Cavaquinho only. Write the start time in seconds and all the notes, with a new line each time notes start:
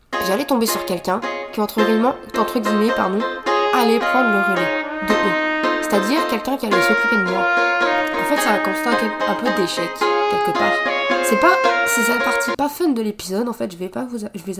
0.13 F4 G#4 C#5 D#5
0.68 F4 G#4 C#5 D#5
1.22 F4 G#4 C#5 D#5
1.78 F4 A4 C5 D#5
2.34 F4 A4 C5 D#5
2.65 F4 A4 C5 D#5
2.88 F4 A4 C5 D#5
3.20 F4 A4 C5 D#5
3.46 F4 G#4 C#5 D#5
4.01 F4 G#4 C#5 D#5
4.56 F4 G#4 C#5 D#5
5.09 F4 A4 C5 D#5
5.63 F4 A4 C5 D#5
5.92 F4 A4 C5 D#5
6.16 F4 A4 C5 D#5
6.71 F4 A#4 C#5 F5
7.26 F4 A#4 C#5 F5
7.57 F4 A#4 C#5 F5
7.80 F4 A#4 C#5 F5
8.13 F4 A#4 C#5 F5
8.36 D#4 G#4 C#5 D#5
8.91 D#4 G#4 C5 D#5
9.20 D#4 G#4 C5 D#5
9.45 D#4 G#4 C5 D#5
9.76 D#4 G#4 C5 D#5
10.01 F4 G#4 C#5 F5
10.54 F4 G#4 C#5 F5
10.86 F4 G#4 C#5 F5
11.10 F4 G#4 C#5 F5
11.64 F4 A#4 C#5 F5
12.19 F4 A#4 C#5 F5
12.48 F4 A#4 C#5 F5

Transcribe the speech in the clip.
j'allais tomber sur quelqu'un qui entre guillemets, entre guillemets pardon, allait prendre le relais de eux. C'est-à-dire quelqu'un qui allait s'occuper de moi. En fait, c'est un constat un peu d'échec, quelque part. C'est pas. C'est la partie pas fun de l'épisode, en fait, je vais pas vous, je vais